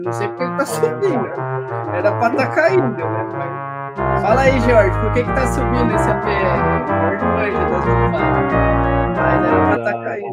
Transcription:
<<
  \new Staff \with { instrumentName = "Pipe organ" } { \time 3/4 \key bes \minor \tempo 4 = 92 r2. | r2. | f'8 c''8 bes'8 aes'8 g'8 f'16 ees'16 | e'8 f'8 g'8 e'8 aes'4 |
f'8 ees'16 des'4~ des'16 ees'4 | }
  \new Staff \with { instrumentName = "Pipe organ" } { \clef bass \time 3/4 \key bes \minor << { bes,8 f8 ees8 des8 c8 bes,16 aes,16 | a,8 bes,8 c8 a,8 des4 | r2. | r2. |
bes'8 f''8 ees''8 des''8 c''8 bes'16 aes'16 | } \\ { r2. | r2. | <c, c>8 <bes,, bes,>16 <aes,, aes,>4~ <aes,, aes,>16 <bes,, bes,>4 | <c, c>8 <des, des>16 <c, c>16 <e, e>8 <g, g>8 <f, f>8 <ees, ees>16 <des, des>16 |
<bes,, bes,>8 <c, c>8 <bes,, bes,>4 <c, c>8 <ges, ges>8 | } >> }
>>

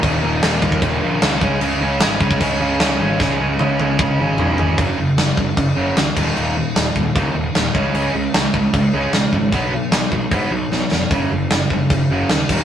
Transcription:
<<
  \new Staff \with { instrumentName = "Distorted electric guitar" } { \clef bass \time 4/4 \key ges \major \tempo 4 = 152 <ees, bes, ees>8 <ees, bes, ees>8 <ees, bes, ees>8 <ees, bes, ees>8 <ees, bes, ees>8 <ees, bes, ees>8 <ees, bes, ees>8 <des aes des'>8 | <des aes des'>8 <des aes des'>8 <des aes des'>8 <des aes des'>8 <des aes des'>8 <des aes des'>8 <des aes des'>8 <des aes des'>8 | <des aes des'>8 <des aes des'>8 <des aes des'>8 <des aes des'>8 <des aes des'>8 <des aes des'>8 <des aes des'>8 <des aes des'>8 | <ges, des ges>8 <ges, des>8 <ges, des>8 <ges, des>8 <ges, des>8 <ges, des ges>8 <ges, des>8 <ees, bes, ees>8 |
<ees, bes, ees>8 <ees, bes,>8 <ees, bes,>8 <ees, bes,>8 <ees, bes, ees>8 <ees, bes,>8 <ees, bes,>8 <des aes des'>8 | <des aes des'>8 <des aes>8 <des aes>8 <des aes>8 <des aes>8 <des aes des'>8 <des aes>8 <des aes>8 | <b, fis b>8 <b, fis>8 <b, fis>8 <b, fis>8 <b, fis b>8 <b, fis>8 <b, fis>8 <b, fis>8 | <ges, des ges>8 <ges, des>8 <ges, des>8 <ges, des>8 <ges, des>8 <ges, des ges>8 <ges, des>8 <ees, bes, ees>8 | }
  \new Staff \with { instrumentName = "Picked electric bass" } { \clef bass \time 4/4 \key ges \major ees,,8 ees,,8 ees,,8 ees,8 ees,,8 bes,,8 des,8 des,8 | des,8 des,8 aes,,8 des,8 des,8 des,8 des,8 aes,,8 | des,8 des,8 des,8 des,8 des,8 aes,,8 ces,8 aes,,8 | ges,,8 ges,,8 ges,,8 ges,,8 ges,,8 ges,,8 d,8 ees,,8 |
ees,,4 ees,,8 ees,,8 des,8 ees,,8 ees,,8 des,8 | des,8 des,8 des,8 des,8 des,8 des,8 ces,8 aes,,8 | b,,4 b,,8 b,,8 aes,8 b,,8 b,,8 f,,8 | ges,,8 ges,,8 ges,,8 ges,,8 ges,,8 ges,,8 ees,8 ees,,8 | }
  \new DrumStaff \with { instrumentName = "Drums" } \drummode { \time 4/4 <cymc bd>4 <cymc sn>8 bd16 bd16 <cymc bd>4 <cymc sn>8 bd8 | cymc4 <cymc sn>8 bd16 bd16 <cymc bd>4 <cymc sn>4 | <bd sn>4 tommh8 tommh8 <bd toml>4 tomfh8 tomfh8 | <cymc bd>4 <cymc sn>8 bd8 <cymc bd>4 <cymc sn>8 <cymc bd>8 |
cymc4 <cymc sn>8 bd8 <cymc bd>4 <cymc sn>8 bd8 | cymc4 <cymc sn>8 bd8 <cymc bd>4 <cymc sn>8 bd8 | <cymc bd>4 <cymc sn>8 bd8 <cymc bd>4 sn8 sn8 | <cymc bd>4 <cymc sn>8 bd8 <cymc bd>4 <cymc sn>8 <cymc bd>8 | }
>>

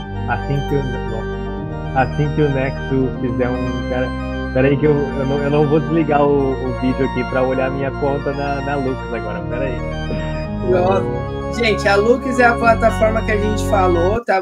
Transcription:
<<
  \new Staff \with { instrumentName = "Pipe organ" } { \time 3/4 \key g \minor \tempo 4 = 115 << { r4 g''16 r4. r16 | r4 g''16 r4. r16 | r4 g''16 r4. r16 | r4 g''16 r4. r16 |
\key fis \major r4. ais''16 r4 r16 | r4. ais''16 r4 r16 | r4. ais''16 r4 b'16 | r4. gis''16 r4 cis''16 |
cis'''16 cis''16 <fis'' ais''>16 cis16 ais''16 cis''16 <fis'' ais''>16 cis16 ais''16 cis''16 <fis'' ais''>16 cis16 | } \\ { g,16 bes16 g'16 d''16 r16 bes'16 g''16 bes'16 d''16 g'16 bes16 d16 | ees,16 bes16 g'16 ees''16 r16 bes'16 g''16 bes'16 ees''16 g'16 bes16 bes,16 | c16 c'16 g'16 ees''16 r16 c''16 g''16 c''16 ees''16 g'16 c'16 g16 | bes,16 d'16 g'16 d''16 r16 d''16 g''16 d''16 g'16 d'16 bes16 d'16 |
ais,16 eis'16 ais'16 cis''16 eis''16 cis''16 r16 eis''16 cis''16 ais'16 eis'16 eis16 | ais,16 eis'16 ais'16 d''16 gis''16 eis''16 r16 eis''16 d''16 ais'16 eis'16 eis16 | dis,16 dis'16 ais'16 cis''16 g''16 dis''16 r16 dis''16 gis,16 dis'16 gis'16 r16 | cis16 cis'16 gis'16 cis''16 fis''16 cis''16 r16 cis''16 cis16 cis'16 gis'16 r16 |
fis,8 cis8 r8 cis8 cis'8 cis8 | } >> }
  \new Staff \with { instrumentName = "Pipe organ" } { \clef bass \time 3/4 \key g \minor g,,2. | ees,,2. | c,2. | bes,,2. |
\key fis \major ais,,2. | ais,,2. | dis,,2 gis,,4 | cis,2 cis,4 |
fis,,2. | }
>>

